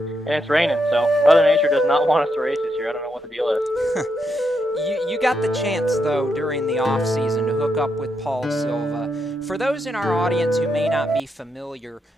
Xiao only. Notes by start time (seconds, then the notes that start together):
Already playing: A4
0.61 D5
1.77 B4
2.18 A4
3.39 A4
3.76 B4
3.97 A4
4.17 D5
4.39 B4
4.58 A4
4.77 D5
4.97 B4
5.16 A4
5.35 A4
5.56 D5
5.75 B4
5.94 A4
6.13 G4
6.32 A4
6.52 A4
6.72 B4
6.90 A4
6.96 B4
7.03 A4
8.47 D5
10.04 A4
10.26 B4
10.66 D5
10.87 E5
11.06 E5